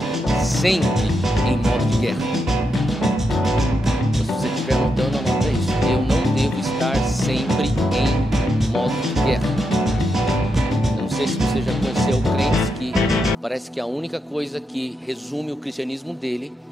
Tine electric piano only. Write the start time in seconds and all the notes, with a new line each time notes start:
0.24 F#3 A3 B3 D4
0.80 F#3 A3 B3 D4
1.35 G3 B3 C4 D4
1.78 G3 B3 C4 E4
3.01 F#3 A3 B3 D4
3.30 F#3 A3 B3 D4
4.29 G3 B3 C4 D4
4.71 F#3 A3 B3 D4
5.26 F#3 A3 B3 D4
5.82 G3 B3 C4 D4
6.26 G3 B3 C4 D4
7.49 F#3 A3 B3 D4
7.77 F#3 A3 B3 E4
8.75 G3 B3 C4 D4
9.16 F#3 A3 B3 D4
9.44 D5
9.71 F#3 A3 B3 D4 F#5
10.27 G3 B3 C4 D4
10.71 G3 B3 C4 D4
11.96 F#3 A3 B3 D4
12.25 F#3 A3 B3 D4
12.53 G3 A3 C4
12.96 G3 A3 C4
13.11 G3 A3 C4
13.25 G3 A3 C4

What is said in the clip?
sempre em modo de guerra. Então, se você estiver anotando, anota isso. Eu não devo estar sempre em modo de guerra. Eu não sei se você já conheceu crentes que parece que a única coisa que resume o cristianismo dele